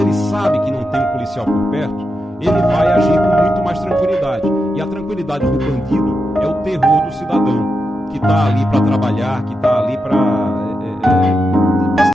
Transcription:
felt piano
Already playing: G#2 G#3 C4 D#4 C5
0.45 D#5
0.94 F5
1.46 G#3 C4 D#4
2.46 A#1 D#5
2.55 F5
2.63 D#5
2.71 F5
2.79 D#5
2.86 F5
2.95 G3 D#4 D#5
3.02 F5
3.10 D#5
3.17 F5
3.24 D#5
3.33 F5
3.38 D#5
3.91 C#5
4.43 G3 D#4
5.40 C2 C5
5.91 G#3 C4 D#4
6.36 D#5
6.83 G5
7.32 G#3 C4 D#4
8.22 G#2 F5
8.73 G#3 C4 D#4
9.64 D#5
10.11 G#3 C4 D#4
11.03 F#2 F#5
11.53 G#3 C4 D#4
11.98 G#5

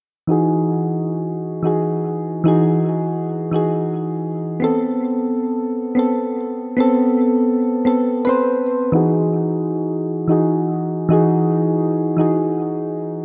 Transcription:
synth keys
0.27 E3 D#4 F#4
0.31 G#4
1.63 E3 D#4 F#4
1.67 G#4
2.44 E3 D#4 F#4 G#4
3.51 E3 D#4 F#4
3.56 G#4
4.60 B3 C4
4.64 A4
5.95 B3 C4
5.99 A4
6.77 B3 C4 A4
7.85 B3 C4 A4
8.25 C4 B4
8.29 C5
8.92 E3 D#4 F#4 G#4
10.28 E3 D#4 F#4
10.32 G#4
11.09 E3 D#4 F#4
11.13 G#4
12.17 E3 D#4 F#4
12.21 G#4

